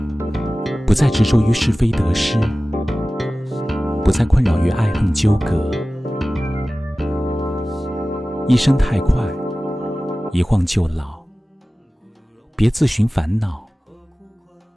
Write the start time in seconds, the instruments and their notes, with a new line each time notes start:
Already playing: slap bass D2
0.20 tonewheel organ D3 G3 C4 F4 A4
0.34 slap bass A1, tonewheel organ D3 G3 C4 F4 A4
0.66 slap bass C3
0.98 tonewheel organ D3 G3 C4 F4 G4
1.14 slap bass D2
1.61 slap bass D2
1.79 muted slap bass stroke
1.93 slap bass D2, tonewheel organ D3 G3 C4 F4 C5
2.42 slap bass D2
2.73 tonewheel organ D3 G3 C4 F4 G4
2.88 slap bass A1, tonewheel organ D3 G3 C4 F4 A4
3.20 slap bass C3
3.51 tonewheel organ D3 G3 C4 F4 A4
3.69 slap bass D2
4.14 slap bass D2
4.32 muted slap bass stroke
4.45 slap bass D2, tonewheel organ D3 G3 C4 F4 C5
4.94 slap bass D2
5.26 tonewheel organ D3 G3 C4 F4 G4
5.41 slap bass A1, tonewheel organ D3 G3 C4 F4 A4
5.72 slap bass C3
6.05 tonewheel organ D3 G3 C4 F4 A4
6.21 slap bass D2
6.35 slap bass C2, tonewheel organ G5
6.54 tonewheel organ F5
6.67 slap bass D2, tonewheel organ D5
6.98 slap bass D2, tonewheel organ D3 G3 C4 F4 A4